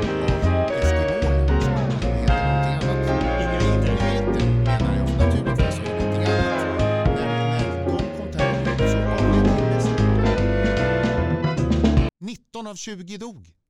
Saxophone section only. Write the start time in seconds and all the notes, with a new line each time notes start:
0.05 D#3 G#3 C4 G4
0.44 C4 G4 G#4 D#5
0.70 A#3 D#4 F#4 C#5
2.28 D#4 G#4 C5 F5
2.78 G#3 D#4 F4 A#4 C5
3.20 G#3 D#4 F4 C#5
3.46 G#3 D#4 F4 C5
3.87 G3 C#4 F4 A#4
5.20 A#3 E4 G4 C#5
5.46 A#3 E4 G4 C5
5.59 G3 C4 D#4 A#4
5.85 F3 C4 D#4 G#4
6.38 G#3 D#4 F4 C5
6.77 C4 F4 G#4 D#5
7.05 C#4 G#4 A#4 F5
8.40 A#3 F4 G4 C#5
8.66 A#3 F4 G4 C5
8.79 G3 C4 D#4 A#4
9.05 G#3 D#4 G4 C5
9.45 D#3 G3 C4 G#4
9.57 D#3 G#3 C4 G4
9.83 D#3 C4 G4 G#4
10.18 A4
10.23 G3 C4 D#4 A#4
10.36 A3 D4 F4 B4